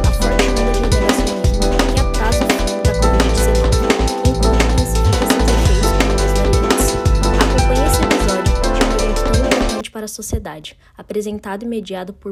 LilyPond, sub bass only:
\new Staff \with { instrumentName = "Sub bass" } { \clef bass \time 4/4 \key a \minor \tempo 4 = 171 e,,8. e,,8. e,,8. e,,16 r8. e,,16 r8 | e,,8. e,,8. e,,8. e,,16 r8. e,,16 r8 | a,,8. a,,8. a,,8. a,,16 r8. a,,16 r8 | a,,8. a,,8. a,,8. a,16 r8. a,,8. |
g,,8. g,,8. g,,8. g,,16 r8. g,,16 r8 | g,,8. g,,8. g,,8. g,,16 r8. g,,16 r8 | d,,8. d,,8. d,,8. d,,16 r8. d,,16 r8 | }